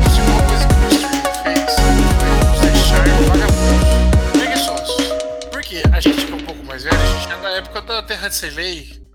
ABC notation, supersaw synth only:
X:1
M:4/4
L:1/16
Q:"Swing 16ths" 1/4=140
K:Cblyd
V:1 name="Supersaw synth"
[A,DGBf]3 [A,DGBf] z2 [A,DGBg] z8 z | [A,DGBg]3 [A,DGBe]3 [A,DGBe]4 [A,DGBg]6 | [^F,=B,^D^A^d]3 [F,B,DAd] z2 [F,B,DA^f] z8 z | z16 |
[G,DFBe]2 z12 z2 |]